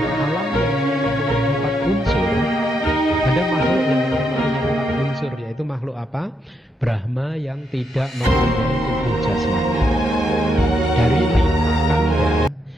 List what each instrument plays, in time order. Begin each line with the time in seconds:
Already playing: cello section D#4, french horn section F4 C#5, violin section C#5 F5
0.02 double bass section A#1, viola section G#4
0.53 double bass section A#1, cello section C#4, viola section A#4
1.04 double bass section A#1, viola section A#4
1.29 double bass section A#1, viola section A#4
1.54 double bass section A#1, viola section G#4
1.80 double bass section A#1, viola section A#4
2.06 double bass section D#2, cello section A#3, french horn section G4 D#5, viola section A#4, violin section D#5 G5, taiko
2.32 double bass section D#2, viola section G#4
2.83 double bass section D#2, cello section D#4, viola section A#4
3.08 double bass section D#2, viola section G#4
3.23 taiko
3.60 double bass section D#2, cello section C4, viola section A#4
4.11 double bass section D#2, viola section A#4
4.37 double bass section D#2, cello section A#3, viola section A#4
4.61 double bass section D#2, viola section G#4
4.88 double bass section D#2, viola section A#4
5.15 reverse cymbal
8.26 cello section D#2, double bass section D#2, tuba D#2, timpani D#3, french horn section C4, trombone section C4, violin section F#4 A#4 C6, viola section C5, taiko, impact
9.04 trombone section A#3, french horn section A#3, violin section A#5
9.80 trombone section G#3, french horn section G#3, violin section G#5, taiko
10.57 trombone section F#3, french horn section F#3, viola section A#4, violin section F#5, taiko
11.33 tuba D#2, cello section D#2, double bass section D#2, french horn section A#3, trombone section A#3, violin section F#4 A#4 A#5, viola section F#4, taiko
11.60 viola section G#4
11.86 viola section A#4
12.11 trombone section G#3, french horn section G#3, viola section C5, violin section G#5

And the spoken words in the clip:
alam yang hanya mempunyai empat unsur ada makhluk yang hanya mempunyai empat unsur yaitu makhluk apa? Brahma yang tidak mempunyai tubuh jasmani. Dari lima kanda,